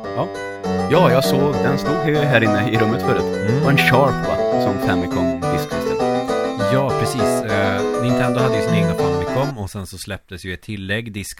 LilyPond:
<<
  \new Staff \with { instrumentName = "Harpsichord" } { \time 4/4 \key a \minor \tempo 4 = 101 << { r1 | r1 | r8 e''8 d''16 c''16 b'16 a'16 g'8 d''8 b'8 g'8 | gis'8 b'8 c''16 d''16 e''16 d''16 c''16 b'16 c''16 b'16 a'4 | } \\ { r8 b'8 a'16 g'16 fis'16 e'16 d'8 a'8 fis'8 d'8 | dis'8 fis'8 g'16 a'16 b'16 a'16 g'16 fis'16 g'16 fis'16 e'4 | c'4 b8 a8 b16 c'16 b16 c'16 d'8 e'16 f'16 | e'8 d'16 b4~ b16 a4 c'16 d'16 e'16 f'16 | } >> }
  \new Staff \with { instrumentName = "Harpsichord" } { \clef bass \time 4/4 \key a \minor g,4 fis,8 e,8 fis,16 g,16 fis,16 g,16 a,8 b,16 c16 | b,8 a,16 fis,4~ fis,16 e,4 g,16 a,16 b,16 c16 | a,8 c8 d8 c8 b,8 a,8 g,8 d8 | b,8 a,8 gis,8 b,8 c8 e8 d8 c8 | }
>>